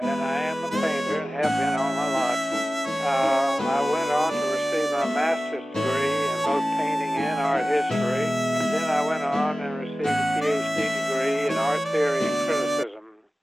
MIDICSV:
0, 0, Header, 1, 3, 480
1, 0, Start_track
1, 0, Key_signature, 3, "major"
1, 0, Tempo, 718563
1, 951, Time_signature, 3, 2, 24, 8
1, 8575, End_track
2, 0, Start_track
2, 0, Title_t, "Harmonica"
2, 0, Program_c, 0, 22
2, 1, Note_on_c, 0, 71, 70
2, 466, Note_off_c, 0, 71, 0
2, 470, Note_on_c, 0, 73, 77
2, 805, Note_off_c, 0, 73, 0
2, 955, Note_on_c, 0, 78, 84
2, 1176, Note_off_c, 0, 78, 0
2, 1185, Note_on_c, 0, 76, 90
2, 1915, Note_on_c, 0, 73, 77
2, 1925, Note_off_c, 0, 76, 0
2, 2400, Note_on_c, 0, 71, 85
2, 2410, Note_off_c, 0, 73, 0
2, 2879, Note_on_c, 0, 74, 81
2, 2889, Note_off_c, 0, 71, 0
2, 3362, Note_on_c, 0, 76, 79
2, 3372, Note_off_c, 0, 74, 0
2, 3718, Note_off_c, 0, 76, 0
2, 3843, Note_on_c, 0, 73, 80
2, 4319, Note_on_c, 0, 81, 98
2, 4329, Note_off_c, 0, 73, 0
2, 4797, Note_on_c, 0, 80, 84
2, 4807, Note_off_c, 0, 81, 0
2, 4986, Note_on_c, 0, 76, 57
2, 4996, Note_off_c, 0, 80, 0
2, 5039, Note_on_c, 0, 78, 78
2, 5049, Note_off_c, 0, 76, 0
2, 5277, Note_off_c, 0, 78, 0
2, 5285, Note_on_c, 0, 76, 91
2, 6453, Note_off_c, 0, 76, 0
2, 6710, Note_on_c, 0, 78, 101
2, 6935, Note_off_c, 0, 78, 0
2, 6955, Note_on_c, 0, 76, 92
2, 7647, Note_off_c, 0, 76, 0
2, 7679, Note_on_c, 0, 73, 79
2, 7899, Note_off_c, 0, 73, 0
2, 7916, Note_on_c, 0, 74, 84
2, 8575, Note_off_c, 0, 74, 0
2, 8575, End_track
3, 0, Start_track
3, 0, Title_t, "Steel-string acoustic guitar"
3, 0, Program_c, 1, 25
3, 0, Note_on_c, 1, 52, 49
3, 0, Note_on_c, 1, 56, 48
3, 3, Note_on_c, 1, 59, 57
3, 6, Note_on_c, 1, 64, 54
3, 469, Note_off_c, 1, 52, 0
3, 470, Note_off_c, 1, 56, 0
3, 476, Note_off_c, 1, 59, 0
3, 476, Note_on_c, 1, 52, 52
3, 478, Note_off_c, 1, 64, 0
3, 478, Note_on_c, 1, 56, 50
3, 486, Note_on_c, 1, 59, 60
3, 492, Note_on_c, 1, 64, 58
3, 711, Note_off_c, 1, 64, 0
3, 713, Note_off_c, 1, 52, 0
3, 714, Note_off_c, 1, 56, 0
3, 714, Note_off_c, 1, 59, 0
3, 719, Note_on_c, 1, 64, 42
3, 722, Note_on_c, 1, 59, 41
3, 730, Note_on_c, 1, 56, 35
3, 732, Note_on_c, 1, 52, 34
3, 949, Note_off_c, 1, 52, 0
3, 955, Note_off_c, 1, 64, 0
3, 956, Note_off_c, 1, 59, 0
3, 956, Note_on_c, 1, 45, 62
3, 957, Note_on_c, 1, 52, 70
3, 959, Note_off_c, 1, 56, 0
3, 961, Note_on_c, 1, 57, 72
3, 963, Note_on_c, 1, 61, 73
3, 969, Note_on_c, 1, 64, 72
3, 1430, Note_off_c, 1, 52, 0
3, 1434, Note_off_c, 1, 45, 0
3, 1437, Note_off_c, 1, 61, 0
3, 1438, Note_on_c, 1, 52, 45
3, 1440, Note_off_c, 1, 64, 0
3, 1444, Note_off_c, 1, 57, 0
3, 1447, Note_on_c, 1, 57, 55
3, 1449, Note_on_c, 1, 61, 54
3, 1455, Note_on_c, 1, 64, 50
3, 1673, Note_off_c, 1, 64, 0
3, 1675, Note_off_c, 1, 52, 0
3, 1679, Note_off_c, 1, 57, 0
3, 1680, Note_off_c, 1, 61, 0
3, 1681, Note_on_c, 1, 64, 42
3, 1690, Note_on_c, 1, 61, 35
3, 1693, Note_on_c, 1, 57, 34
3, 1908, Note_off_c, 1, 57, 0
3, 1912, Note_off_c, 1, 61, 0
3, 1913, Note_on_c, 1, 52, 49
3, 1916, Note_off_c, 1, 64, 0
3, 1916, Note_on_c, 1, 57, 46
3, 1920, Note_on_c, 1, 61, 54
3, 1929, Note_on_c, 1, 64, 51
3, 2148, Note_off_c, 1, 64, 0
3, 2153, Note_off_c, 1, 52, 0
3, 2153, Note_off_c, 1, 61, 0
3, 2154, Note_off_c, 1, 57, 0
3, 2156, Note_on_c, 1, 64, 38
3, 2161, Note_on_c, 1, 61, 35
3, 2168, Note_on_c, 1, 57, 32
3, 2392, Note_off_c, 1, 57, 0
3, 2394, Note_off_c, 1, 64, 0
3, 2397, Note_off_c, 1, 61, 0
3, 2397, Note_on_c, 1, 50, 74
3, 2400, Note_on_c, 1, 57, 69
3, 2406, Note_on_c, 1, 59, 70
3, 2406, Note_on_c, 1, 66, 73
3, 2869, Note_off_c, 1, 50, 0
3, 2877, Note_off_c, 1, 59, 0
3, 2877, Note_on_c, 1, 50, 51
3, 2879, Note_off_c, 1, 57, 0
3, 2879, Note_off_c, 1, 66, 0
3, 2882, Note_on_c, 1, 57, 45
3, 2885, Note_on_c, 1, 59, 54
3, 2893, Note_on_c, 1, 66, 50
3, 3345, Note_off_c, 1, 50, 0
3, 3353, Note_on_c, 1, 50, 45
3, 3356, Note_off_c, 1, 57, 0
3, 3359, Note_off_c, 1, 59, 0
3, 3363, Note_off_c, 1, 66, 0
3, 3364, Note_on_c, 1, 57, 49
3, 3367, Note_on_c, 1, 59, 51
3, 3371, Note_on_c, 1, 66, 55
3, 3834, Note_off_c, 1, 50, 0
3, 3836, Note_off_c, 1, 57, 0
3, 3837, Note_on_c, 1, 45, 62
3, 3841, Note_off_c, 1, 59, 0
3, 3841, Note_on_c, 1, 52, 64
3, 3842, Note_off_c, 1, 66, 0
3, 3844, Note_on_c, 1, 57, 69
3, 3847, Note_on_c, 1, 61, 68
3, 3849, Note_on_c, 1, 64, 75
3, 4310, Note_off_c, 1, 52, 0
3, 4311, Note_off_c, 1, 57, 0
3, 4312, Note_on_c, 1, 52, 54
3, 4313, Note_off_c, 1, 61, 0
3, 4315, Note_off_c, 1, 45, 0
3, 4319, Note_on_c, 1, 57, 53
3, 4321, Note_on_c, 1, 61, 58
3, 4327, Note_off_c, 1, 64, 0
3, 4330, Note_on_c, 1, 64, 60
3, 4786, Note_off_c, 1, 52, 0
3, 4789, Note_on_c, 1, 52, 44
3, 4792, Note_off_c, 1, 57, 0
3, 4794, Note_off_c, 1, 61, 0
3, 4800, Note_on_c, 1, 57, 53
3, 4802, Note_off_c, 1, 64, 0
3, 4802, Note_on_c, 1, 61, 48
3, 4805, Note_on_c, 1, 64, 47
3, 5025, Note_off_c, 1, 64, 0
3, 5032, Note_off_c, 1, 52, 0
3, 5033, Note_on_c, 1, 64, 42
3, 5034, Note_off_c, 1, 61, 0
3, 5037, Note_off_c, 1, 57, 0
3, 5042, Note_on_c, 1, 61, 36
3, 5049, Note_on_c, 1, 57, 35
3, 5273, Note_on_c, 1, 40, 61
3, 5274, Note_off_c, 1, 64, 0
3, 5275, Note_on_c, 1, 47, 70
3, 5276, Note_on_c, 1, 52, 67
3, 5278, Note_off_c, 1, 61, 0
3, 5280, Note_off_c, 1, 57, 0
3, 5282, Note_on_c, 1, 56, 69
3, 5282, Note_on_c, 1, 59, 76
3, 5285, Note_on_c, 1, 64, 66
3, 5743, Note_off_c, 1, 52, 0
3, 5746, Note_on_c, 1, 52, 52
3, 5747, Note_off_c, 1, 56, 0
3, 5751, Note_off_c, 1, 59, 0
3, 5754, Note_off_c, 1, 40, 0
3, 5755, Note_off_c, 1, 47, 0
3, 5755, Note_on_c, 1, 56, 51
3, 5758, Note_off_c, 1, 64, 0
3, 5759, Note_on_c, 1, 59, 54
3, 5761, Note_on_c, 1, 64, 55
3, 6219, Note_off_c, 1, 52, 0
3, 6224, Note_off_c, 1, 56, 0
3, 6227, Note_on_c, 1, 52, 55
3, 6229, Note_off_c, 1, 59, 0
3, 6232, Note_on_c, 1, 56, 61
3, 6234, Note_off_c, 1, 64, 0
3, 6237, Note_on_c, 1, 59, 59
3, 6242, Note_on_c, 1, 64, 52
3, 6700, Note_off_c, 1, 52, 0
3, 6704, Note_on_c, 1, 45, 65
3, 6706, Note_off_c, 1, 56, 0
3, 6708, Note_on_c, 1, 52, 68
3, 6709, Note_off_c, 1, 64, 0
3, 6709, Note_on_c, 1, 57, 67
3, 6711, Note_off_c, 1, 59, 0
3, 6714, Note_on_c, 1, 61, 72
3, 6717, Note_on_c, 1, 64, 65
3, 7180, Note_off_c, 1, 52, 0
3, 7188, Note_on_c, 1, 52, 50
3, 7189, Note_off_c, 1, 45, 0
3, 7191, Note_off_c, 1, 57, 0
3, 7192, Note_off_c, 1, 61, 0
3, 7193, Note_off_c, 1, 64, 0
3, 7193, Note_on_c, 1, 57, 50
3, 7200, Note_on_c, 1, 61, 55
3, 7201, Note_on_c, 1, 64, 57
3, 7664, Note_off_c, 1, 52, 0
3, 7672, Note_on_c, 1, 52, 55
3, 7673, Note_off_c, 1, 57, 0
3, 7676, Note_off_c, 1, 61, 0
3, 7676, Note_on_c, 1, 57, 48
3, 7677, Note_off_c, 1, 64, 0
3, 7686, Note_on_c, 1, 64, 58
3, 8150, Note_off_c, 1, 52, 0
3, 8152, Note_on_c, 1, 50, 70
3, 8153, Note_off_c, 1, 57, 0
3, 8156, Note_on_c, 1, 57, 71
3, 8157, Note_on_c, 1, 59, 77
3, 8159, Note_off_c, 1, 64, 0
3, 8163, Note_on_c, 1, 66, 82
3, 8575, Note_off_c, 1, 50, 0
3, 8575, Note_off_c, 1, 57, 0
3, 8575, Note_off_c, 1, 59, 0
3, 8575, Note_off_c, 1, 66, 0
3, 8575, End_track
0, 0, End_of_file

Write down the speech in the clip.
and I am a painter and have been all my life. Uh, I went on to receive my master's degree in both painting and art history, and then I went on and received a PhD degree in art theory and criticism.